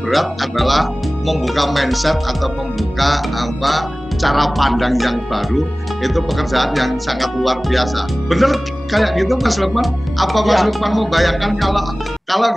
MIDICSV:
0, 0, Header, 1, 7, 480
1, 0, Start_track
1, 0, Key_signature, 5, "minor"
1, 0, Tempo, 882353
1, 319, Time_signature, 4, 2, 24, 8
1, 6619, End_track
2, 0, Start_track
2, 0, Title_t, "String section"
2, 0, Program_c, 0, 48
2, 0, Note_on_c, 0, 70, 75
2, 0, Note_on_c, 0, 80, 70
2, 0, Note_on_c, 0, 85, 71
2, 0, Note_on_c, 0, 88, 85
2, 300, Note_off_c, 0, 80, 0
2, 300, Note_off_c, 0, 88, 0
2, 301, Note_off_c, 0, 70, 0
2, 312, Note_off_c, 0, 85, 0
2, 321, Note_on_c, 0, 87, 85
2, 322, Note_on_c, 0, 82, 68
2, 323, Note_on_c, 0, 73, 78
2, 1746, Note_off_c, 0, 82, 0
2, 1746, Note_off_c, 0, 87, 0
2, 1759, Note_on_c, 0, 76, 67
2, 1761, Note_on_c, 0, 88, 83
2, 2222, Note_off_c, 0, 73, 0
2, 2234, Note_off_c, 0, 76, 0
2, 2235, Note_off_c, 0, 88, 0
2, 2239, Note_on_c, 0, 80, 84
2, 2240, Note_on_c, 0, 78, 71
2, 2240, Note_on_c, 0, 82, 75
2, 4140, Note_off_c, 0, 78, 0
2, 4140, Note_off_c, 0, 80, 0
2, 4140, Note_off_c, 0, 82, 0
2, 4156, Note_on_c, 0, 71, 76
2, 4156, Note_on_c, 0, 77, 69
2, 4157, Note_on_c, 0, 86, 85
2, 5108, Note_off_c, 0, 86, 0
2, 5119, Note_on_c, 0, 85, 85
2, 6058, Note_off_c, 0, 71, 0
2, 6058, Note_off_c, 0, 77, 0
2, 6070, Note_off_c, 0, 85, 0
2, 6081, Note_on_c, 0, 70, 74
2, 6082, Note_on_c, 0, 80, 71
2, 6082, Note_on_c, 0, 87, 73
2, 6082, Note_on_c, 0, 88, 82
2, 6619, Note_off_c, 0, 70, 0
2, 6619, Note_off_c, 0, 80, 0
2, 6619, Note_off_c, 0, 87, 0
2, 6619, Note_off_c, 0, 88, 0
2, 6619, End_track
3, 0, Start_track
3, 0, Title_t, "Clean electric guitar"
3, 0, Program_c, 1, 27
3, 0, Note_on_c, 1, 70, 95
3, 88, Note_off_c, 1, 70, 0
3, 91, Note_on_c, 1, 66, 89
3, 154, Note_off_c, 1, 66, 0
3, 332, Note_on_c, 1, 68, 87
3, 811, Note_off_c, 1, 68, 0
3, 813, Note_on_c, 1, 70, 84
3, 1046, Note_off_c, 1, 70, 0
3, 1052, Note_on_c, 1, 70, 97
3, 2009, Note_off_c, 1, 70, 0
3, 2012, Note_on_c, 1, 66, 92
3, 2729, Note_off_c, 1, 66, 0
3, 2731, Note_on_c, 1, 68, 81
3, 3206, Note_off_c, 1, 68, 0
3, 3213, Note_on_c, 1, 68, 83
3, 3544, Note_off_c, 1, 68, 0
3, 3569, Note_on_c, 1, 70, 88
3, 3902, Note_off_c, 1, 70, 0
3, 3933, Note_on_c, 1, 66, 83
3, 4150, Note_off_c, 1, 66, 0
3, 4169, Note_on_c, 1, 68, 81
3, 4647, Note_off_c, 1, 68, 0
3, 4649, Note_on_c, 1, 73, 86
3, 4884, Note_off_c, 1, 73, 0
3, 4891, Note_on_c, 1, 73, 99
3, 5823, Note_off_c, 1, 73, 0
3, 5850, Note_on_c, 1, 68, 87
3, 6529, Note_off_c, 1, 68, 0
3, 6531, Note_on_c, 1, 69, 62
3, 6564, Note_off_c, 1, 69, 0
3, 6572, Note_on_c, 1, 70, 81
3, 6619, Note_off_c, 1, 70, 0
3, 6619, End_track
4, 0, Start_track
4, 0, Title_t, "Nylon-string guitar"
4, 0, Program_c, 2, 24
4, 0, Note_on_c, 2, 42, 73
4, 0, Note_on_c, 2, 52, 62
4, 0, Note_on_c, 2, 58, 56
4, 0, Note_on_c, 2, 63, 66
4, 71, Note_off_c, 2, 52, 0
4, 77, Note_on_c, 2, 52, 60
4, 195, Note_off_c, 2, 58, 0
4, 197, Note_on_c, 2, 58, 55
4, 312, Note_off_c, 2, 42, 0
4, 318, Note_on_c, 2, 42, 78
4, 366, Note_off_c, 2, 52, 0
4, 439, Note_on_c, 2, 51, 60
4, 557, Note_off_c, 2, 58, 0
4, 559, Note_on_c, 2, 58, 56
4, 677, Note_off_c, 2, 63, 0
4, 679, Note_on_c, 2, 61, 66
4, 797, Note_off_c, 2, 51, 0
4, 799, Note_on_c, 2, 51, 55
4, 917, Note_off_c, 2, 58, 0
4, 919, Note_on_c, 2, 58, 53
4, 1036, Note_off_c, 2, 51, 0
4, 1038, Note_on_c, 2, 51, 61
4, 1157, Note_off_c, 2, 58, 0
4, 1159, Note_on_c, 2, 58, 59
4, 1273, Note_off_c, 2, 42, 0
4, 1279, Note_on_c, 2, 42, 69
4, 1396, Note_off_c, 2, 51, 0
4, 1398, Note_on_c, 2, 51, 57
4, 1516, Note_off_c, 2, 58, 0
4, 1518, Note_on_c, 2, 58, 56
4, 1633, Note_off_c, 2, 61, 0
4, 1639, Note_on_c, 2, 61, 63
4, 1759, Note_off_c, 2, 51, 0
4, 1759, Note_on_c, 2, 51, 77
4, 1807, Note_off_c, 2, 42, 0
4, 1807, Note_off_c, 2, 61, 0
4, 1876, Note_off_c, 2, 58, 0
4, 1878, Note_on_c, 2, 61, 54
4, 1999, Note_on_c, 2, 55, 62
4, 2111, Note_off_c, 2, 61, 0
4, 2118, Note_on_c, 2, 61, 55
4, 2237, Note_off_c, 2, 55, 0
4, 2239, Note_on_c, 2, 56, 77
4, 2287, Note_off_c, 2, 61, 0
4, 2359, Note_on_c, 2, 59, 58
4, 2478, Note_on_c, 2, 66, 57
4, 2598, Note_on_c, 2, 70, 61
4, 2716, Note_off_c, 2, 59, 0
4, 2719, Note_on_c, 2, 59, 52
4, 2833, Note_off_c, 2, 66, 0
4, 2839, Note_on_c, 2, 66, 58
4, 2957, Note_off_c, 2, 59, 0
4, 2959, Note_on_c, 2, 59, 60
4, 3072, Note_off_c, 2, 66, 0
4, 3078, Note_on_c, 2, 66, 56
4, 3196, Note_off_c, 2, 56, 0
4, 3198, Note_on_c, 2, 56, 76
4, 3316, Note_off_c, 2, 59, 0
4, 3318, Note_on_c, 2, 59, 57
4, 3432, Note_off_c, 2, 66, 0
4, 3438, Note_on_c, 2, 66, 59
4, 3551, Note_off_c, 2, 70, 0
4, 3558, Note_on_c, 2, 70, 64
4, 3663, Note_off_c, 2, 51, 0
4, 3674, Note_off_c, 2, 59, 0
4, 3676, Note_on_c, 2, 59, 62
4, 3791, Note_off_c, 2, 66, 0
4, 3798, Note_on_c, 2, 66, 53
4, 3914, Note_off_c, 2, 59, 0
4, 3916, Note_on_c, 2, 59, 59
4, 4029, Note_off_c, 2, 66, 0
4, 4036, Note_on_c, 2, 66, 58
4, 4157, Note_on_c, 2, 49, 83
4, 4205, Note_off_c, 2, 66, 0
4, 4206, Note_off_c, 2, 70, 0
4, 4275, Note_off_c, 2, 56, 0
4, 4278, Note_on_c, 2, 53, 61
4, 4294, Note_off_c, 2, 59, 0
4, 4397, Note_on_c, 2, 59, 56
4, 4518, Note_on_c, 2, 62, 62
4, 4631, Note_off_c, 2, 53, 0
4, 4637, Note_on_c, 2, 53, 58
4, 4754, Note_off_c, 2, 59, 0
4, 4760, Note_on_c, 2, 59, 60
4, 4871, Note_off_c, 2, 53, 0
4, 4878, Note_on_c, 2, 53, 62
4, 4991, Note_off_c, 2, 59, 0
4, 4998, Note_on_c, 2, 59, 58
4, 5112, Note_off_c, 2, 49, 0
4, 5119, Note_on_c, 2, 49, 74
4, 5232, Note_off_c, 2, 53, 0
4, 5238, Note_on_c, 2, 53, 60
4, 5352, Note_off_c, 2, 59, 0
4, 5358, Note_on_c, 2, 59, 58
4, 5471, Note_off_c, 2, 62, 0
4, 5478, Note_on_c, 2, 62, 65
4, 5593, Note_off_c, 2, 53, 0
4, 5599, Note_on_c, 2, 53, 64
4, 5713, Note_off_c, 2, 59, 0
4, 5720, Note_on_c, 2, 59, 57
4, 5834, Note_off_c, 2, 53, 0
4, 5841, Note_on_c, 2, 53, 57
4, 5953, Note_off_c, 2, 59, 0
4, 5960, Note_on_c, 2, 59, 58
4, 6080, Note_on_c, 2, 42, 83
4, 6126, Note_off_c, 2, 62, 0
4, 6127, Note_off_c, 2, 49, 0
4, 6127, Note_off_c, 2, 59, 0
4, 6128, Note_off_c, 2, 53, 0
4, 6200, Note_on_c, 2, 52, 58
4, 6319, Note_on_c, 2, 58, 60
4, 6439, Note_on_c, 2, 63, 66
4, 6552, Note_off_c, 2, 52, 0
4, 6558, Note_on_c, 2, 52, 58
4, 6619, Note_off_c, 2, 42, 0
4, 6619, Note_off_c, 2, 52, 0
4, 6619, Note_off_c, 2, 58, 0
4, 6619, Note_off_c, 2, 63, 0
4, 6619, End_track
5, 0, Start_track
5, 0, Title_t, "FM electric piano"
5, 0, Program_c, 3, 5
5, 0, Control_c, 3, 64, 127
5, 0, Note_on_c, 3, 49, 67
5, 0, Note_on_c, 3, 52, 60
5, 0, Note_on_c, 3, 56, 63
5, 0, Note_on_c, 3, 58, 61
5, 0, Note_on_c, 3, 61, 74
5, 154, Note_off_c, 3, 49, 0
5, 155, Note_off_c, 3, 52, 0
5, 158, Note_off_c, 3, 56, 0
5, 159, Note_off_c, 3, 58, 0
5, 161, Note_off_c, 3, 61, 0
5, 317, Note_on_c, 3, 49, 65
5, 320, Note_on_c, 3, 54, 65
5, 323, Note_on_c, 3, 58, 62
5, 326, Control_c, 3, 64, 0
5, 327, Note_on_c, 3, 59, 65
5, 330, Note_on_c, 3, 63, 75
5, 424, Control_c, 3, 64, 127
5, 503, Note_off_c, 3, 49, 0
5, 505, Note_off_c, 3, 54, 0
5, 506, Note_off_c, 3, 58, 0
5, 508, Note_off_c, 3, 59, 0
5, 510, Note_off_c, 3, 63, 0
5, 557, Note_on_c, 3, 49, 73
5, 560, Note_on_c, 3, 54, 65
5, 564, Note_on_c, 3, 58, 64
5, 567, Note_on_c, 3, 59, 63
5, 570, Note_on_c, 3, 63, 77
5, 1299, Note_off_c, 3, 49, 0
5, 1300, Note_off_c, 3, 54, 0
5, 1302, Note_off_c, 3, 58, 0
5, 1304, Note_off_c, 3, 59, 0
5, 1305, Note_off_c, 3, 63, 0
5, 1515, Note_on_c, 3, 49, 63
5, 1518, Note_on_c, 3, 54, 60
5, 1522, Note_on_c, 3, 58, 59
5, 1525, Note_on_c, 3, 59, 60
5, 1529, Note_on_c, 3, 66, 74
5, 1750, Note_off_c, 3, 49, 0
5, 1756, Note_on_c, 3, 49, 88
5, 1759, Note_off_c, 3, 54, 0
5, 1760, Note_off_c, 3, 58, 0
5, 1760, Note_on_c, 3, 52, 83
5, 1762, Note_off_c, 3, 59, 0
5, 1763, Note_on_c, 3, 55, 83
5, 1764, Note_off_c, 3, 66, 0
5, 1765, Control_c, 3, 64, 0
5, 1766, Note_on_c, 3, 58, 85
5, 1769, Note_on_c, 3, 63, 101
5, 1854, Control_c, 3, 64, 127
5, 2142, Note_off_c, 3, 49, 0
5, 2143, Note_off_c, 3, 52, 0
5, 2145, Note_off_c, 3, 55, 0
5, 2147, Note_off_c, 3, 58, 0
5, 2148, Note_off_c, 3, 63, 0
5, 2238, Note_on_c, 3, 47, 73
5, 2241, Note_on_c, 3, 54, 61
5, 2244, Note_on_c, 3, 56, 63
5, 2246, Control_c, 3, 64, 0
5, 2247, Note_on_c, 3, 58, 59
5, 2251, Note_on_c, 3, 63, 73
5, 2327, Control_c, 3, 64, 127
5, 2424, Note_off_c, 3, 47, 0
5, 2425, Note_off_c, 3, 54, 0
5, 2427, Note_off_c, 3, 56, 0
5, 2428, Note_off_c, 3, 58, 0
5, 2430, Note_off_c, 3, 63, 0
5, 2477, Note_on_c, 3, 47, 69
5, 2480, Note_on_c, 3, 54, 65
5, 2482, Note_on_c, 3, 56, 66
5, 2487, Note_on_c, 3, 58, 66
5, 2489, Note_on_c, 3, 66, 80
5, 3219, Note_off_c, 3, 47, 0
5, 3220, Note_off_c, 3, 54, 0
5, 3221, Note_off_c, 3, 56, 0
5, 3224, Note_off_c, 3, 58, 0
5, 3225, Note_off_c, 3, 66, 0
5, 3437, Note_on_c, 3, 46, 53
5, 3441, Note_on_c, 3, 54, 62
5, 3444, Note_on_c, 3, 56, 63
5, 3446, Note_on_c, 3, 58, 59
5, 3449, Note_on_c, 3, 63, 75
5, 3472, Note_on_c, 3, 59, 70
5, 3473, Note_off_c, 3, 46, 0
5, 3995, Note_off_c, 3, 54, 0
5, 3997, Note_off_c, 3, 56, 0
5, 3998, Note_off_c, 3, 58, 0
5, 3999, Note_off_c, 3, 63, 0
5, 4011, Note_off_c, 3, 59, 0
5, 4159, Note_on_c, 3, 49, 68
5, 4162, Note_on_c, 3, 53, 65
5, 4164, Note_on_c, 3, 56, 66
5, 4167, Control_c, 3, 64, 0
5, 4168, Note_on_c, 3, 59, 61
5, 4171, Note_on_c, 3, 62, 76
5, 4272, Control_c, 3, 64, 127
5, 4344, Note_off_c, 3, 49, 0
5, 4346, Note_off_c, 3, 53, 0
5, 4347, Note_off_c, 3, 56, 0
5, 4349, Note_off_c, 3, 59, 0
5, 4350, Note_off_c, 3, 62, 0
5, 4399, Note_on_c, 3, 49, 74
5, 4401, Note_on_c, 3, 53, 66
5, 4405, Note_on_c, 3, 56, 66
5, 4407, Note_on_c, 3, 59, 65
5, 4411, Note_on_c, 3, 61, 76
5, 5140, Note_off_c, 3, 49, 0
5, 5141, Note_off_c, 3, 53, 0
5, 5143, Note_off_c, 3, 56, 0
5, 5144, Note_off_c, 3, 59, 0
5, 5146, Note_off_c, 3, 61, 0
5, 5355, Note_on_c, 3, 49, 68
5, 5359, Note_on_c, 3, 53, 60
5, 5362, Note_on_c, 3, 56, 61
5, 5366, Note_on_c, 3, 59, 60
5, 5368, Note_on_c, 3, 61, 71
5, 5913, Note_off_c, 3, 49, 0
5, 5914, Note_off_c, 3, 53, 0
5, 5916, Note_off_c, 3, 56, 0
5, 5918, Note_off_c, 3, 59, 0
5, 5919, Note_off_c, 3, 61, 0
5, 6078, Note_on_c, 3, 49, 69
5, 6080, Note_on_c, 3, 52, 63
5, 6083, Note_on_c, 3, 56, 66
5, 6087, Control_c, 3, 64, 0
5, 6088, Note_on_c, 3, 58, 65
5, 6090, Note_on_c, 3, 63, 74
5, 6177, Control_c, 3, 64, 127
5, 6264, Note_off_c, 3, 49, 0
5, 6265, Note_off_c, 3, 52, 0
5, 6266, Note_off_c, 3, 56, 0
5, 6269, Note_off_c, 3, 58, 0
5, 6270, Note_off_c, 3, 63, 0
5, 6320, Note_on_c, 3, 49, 73
5, 6323, Note_on_c, 3, 52, 65
5, 6325, Note_on_c, 3, 56, 65
5, 6329, Note_on_c, 3, 58, 66
5, 6332, Note_on_c, 3, 63, 82
5, 6619, Note_off_c, 3, 49, 0
5, 6619, Note_off_c, 3, 52, 0
5, 6619, Note_off_c, 3, 56, 0
5, 6619, Note_off_c, 3, 58, 0
5, 6619, Note_off_c, 3, 63, 0
5, 6619, End_track
6, 0, Start_track
6, 0, Title_t, "808-style bass"
6, 0, Program_c, 4, 38
6, 0, Note_on_c, 4, 42, 96
6, 298, Note_off_c, 4, 42, 0
6, 320, Note_on_c, 4, 30, 98
6, 550, Note_off_c, 4, 30, 0
6, 560, Note_on_c, 4, 37, 92
6, 1021, Note_off_c, 4, 37, 0
6, 1040, Note_on_c, 4, 30, 102
6, 1155, Note_off_c, 4, 30, 0
6, 1160, Note_on_c, 4, 30, 95
6, 1505, Note_off_c, 4, 30, 0
6, 1520, Note_on_c, 4, 34, 103
6, 2218, Note_off_c, 4, 34, 0
6, 2239, Note_on_c, 4, 32, 106
6, 2469, Note_off_c, 4, 32, 0
6, 2479, Note_on_c, 4, 32, 94
6, 2940, Note_off_c, 4, 32, 0
6, 2959, Note_on_c, 4, 39, 96
6, 3304, Note_off_c, 4, 39, 0
6, 3318, Note_on_c, 4, 32, 94
6, 3800, Note_on_c, 4, 34, 91
6, 3808, Note_off_c, 4, 32, 0
6, 3979, Note_on_c, 4, 32, 95
6, 3987, Note_off_c, 4, 34, 0
6, 4150, Note_off_c, 4, 32, 0
6, 4158, Note_on_c, 4, 37, 106
6, 4389, Note_off_c, 4, 37, 0
6, 4399, Note_on_c, 4, 37, 103
6, 4860, Note_off_c, 4, 37, 0
6, 4879, Note_on_c, 4, 37, 102
6, 5109, Note_off_c, 4, 37, 0
6, 5119, Note_on_c, 4, 37, 106
6, 5349, Note_off_c, 4, 37, 0
6, 5360, Note_on_c, 4, 37, 108
6, 6058, Note_off_c, 4, 37, 0
6, 6079, Note_on_c, 4, 30, 105
6, 6309, Note_off_c, 4, 30, 0
6, 6319, Note_on_c, 4, 30, 101
6, 6619, Note_off_c, 4, 30, 0
6, 6619, End_track
7, 0, Start_track
7, 0, Title_t, "Drums"
7, 79, Note_on_c, 9, 42, 74
7, 134, Note_off_c, 9, 42, 0
7, 320, Note_on_c, 9, 36, 98
7, 320, Note_on_c, 9, 42, 61
7, 374, Note_off_c, 9, 36, 0
7, 374, Note_off_c, 9, 42, 0
7, 562, Note_on_c, 9, 42, 79
7, 617, Note_off_c, 9, 42, 0
7, 801, Note_on_c, 9, 42, 41
7, 805, Note_on_c, 9, 37, 99
7, 855, Note_off_c, 9, 42, 0
7, 860, Note_off_c, 9, 37, 0
7, 879, Note_on_c, 9, 42, 57
7, 933, Note_off_c, 9, 42, 0
7, 959, Note_on_c, 9, 42, 75
7, 1013, Note_off_c, 9, 42, 0
7, 1040, Note_on_c, 9, 42, 53
7, 1094, Note_off_c, 9, 42, 0
7, 1120, Note_on_c, 9, 42, 54
7, 1159, Note_on_c, 9, 36, 89
7, 1174, Note_off_c, 9, 42, 0
7, 1199, Note_on_c, 9, 42, 48
7, 1214, Note_off_c, 9, 36, 0
7, 1253, Note_off_c, 9, 42, 0
7, 1278, Note_on_c, 9, 42, 63
7, 1280, Note_on_c, 9, 36, 86
7, 1333, Note_off_c, 9, 42, 0
7, 1334, Note_off_c, 9, 36, 0
7, 1514, Note_on_c, 9, 42, 76
7, 1520, Note_on_c, 9, 36, 89
7, 1568, Note_off_c, 9, 42, 0
7, 1574, Note_off_c, 9, 36, 0
7, 1639, Note_on_c, 9, 36, 93
7, 1694, Note_off_c, 9, 36, 0
7, 1760, Note_on_c, 9, 42, 66
7, 1765, Note_on_c, 9, 37, 110
7, 1814, Note_off_c, 9, 42, 0
7, 1819, Note_off_c, 9, 37, 0
7, 1997, Note_on_c, 9, 42, 80
7, 2051, Note_off_c, 9, 42, 0
7, 2238, Note_on_c, 9, 42, 61
7, 2239, Note_on_c, 9, 36, 97
7, 2292, Note_off_c, 9, 42, 0
7, 2293, Note_off_c, 9, 36, 0
7, 2478, Note_on_c, 9, 36, 88
7, 2479, Note_on_c, 9, 42, 77
7, 2533, Note_off_c, 9, 36, 0
7, 2534, Note_off_c, 9, 42, 0
7, 2721, Note_on_c, 9, 37, 102
7, 2722, Note_on_c, 9, 42, 71
7, 2776, Note_off_c, 9, 37, 0
7, 2776, Note_off_c, 9, 42, 0
7, 2957, Note_on_c, 9, 42, 61
7, 2958, Note_on_c, 9, 36, 90
7, 3011, Note_off_c, 9, 42, 0
7, 3013, Note_off_c, 9, 36, 0
7, 3195, Note_on_c, 9, 42, 63
7, 3249, Note_off_c, 9, 42, 0
7, 3318, Note_on_c, 9, 36, 84
7, 3372, Note_off_c, 9, 36, 0
7, 3431, Note_on_c, 9, 42, 75
7, 3438, Note_on_c, 9, 36, 87
7, 3486, Note_off_c, 9, 42, 0
7, 3492, Note_off_c, 9, 36, 0
7, 3677, Note_on_c, 9, 42, 67
7, 3682, Note_on_c, 9, 37, 109
7, 3731, Note_off_c, 9, 42, 0
7, 3736, Note_off_c, 9, 37, 0
7, 3917, Note_on_c, 9, 42, 78
7, 3971, Note_off_c, 9, 42, 0
7, 4158, Note_on_c, 9, 36, 94
7, 4158, Note_on_c, 9, 42, 61
7, 4213, Note_off_c, 9, 36, 0
7, 4213, Note_off_c, 9, 42, 0
7, 4400, Note_on_c, 9, 42, 78
7, 4454, Note_off_c, 9, 42, 0
7, 4644, Note_on_c, 9, 37, 103
7, 4644, Note_on_c, 9, 42, 65
7, 4698, Note_off_c, 9, 37, 0
7, 4698, Note_off_c, 9, 42, 0
7, 4878, Note_on_c, 9, 42, 62
7, 4932, Note_off_c, 9, 42, 0
7, 5116, Note_on_c, 9, 42, 62
7, 5118, Note_on_c, 9, 36, 82
7, 5171, Note_off_c, 9, 42, 0
7, 5173, Note_off_c, 9, 36, 0
7, 5352, Note_on_c, 9, 42, 79
7, 5359, Note_on_c, 9, 36, 88
7, 5407, Note_off_c, 9, 42, 0
7, 5413, Note_off_c, 9, 36, 0
7, 5479, Note_on_c, 9, 36, 87
7, 5533, Note_off_c, 9, 36, 0
7, 5598, Note_on_c, 9, 42, 68
7, 5603, Note_on_c, 9, 37, 111
7, 5653, Note_off_c, 9, 42, 0
7, 5658, Note_off_c, 9, 37, 0
7, 5838, Note_on_c, 9, 42, 74
7, 5892, Note_off_c, 9, 42, 0
7, 6078, Note_on_c, 9, 42, 65
7, 6079, Note_on_c, 9, 36, 98
7, 6133, Note_off_c, 9, 36, 0
7, 6133, Note_off_c, 9, 42, 0
7, 6319, Note_on_c, 9, 36, 90
7, 6320, Note_on_c, 9, 42, 75
7, 6373, Note_off_c, 9, 36, 0
7, 6374, Note_off_c, 9, 42, 0
7, 6562, Note_on_c, 9, 37, 107
7, 6562, Note_on_c, 9, 42, 65
7, 6617, Note_off_c, 9, 37, 0
7, 6617, Note_off_c, 9, 42, 0
7, 6619, End_track
0, 0, End_of_file